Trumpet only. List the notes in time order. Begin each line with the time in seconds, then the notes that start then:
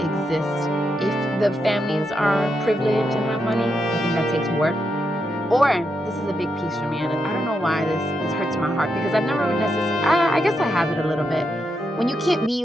Already playing: A#4
0.98 A4
1.58 A4
2.19 F#4
2.79 F#4
3.40 G4
4.60 A#4
5.81 A#4
6.41 A#4
7.00 C5
7.60 C5
8.78 A4
9.38 C5
10.57 D5
11.17 F5
11.79 D#5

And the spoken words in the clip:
exists if the families are privileged and have money. I think that takes work. Or this is a big piece for me, and I don't know why this this hurts my heart because I've never necessarily. I, I guess I have it a little bit when you can't be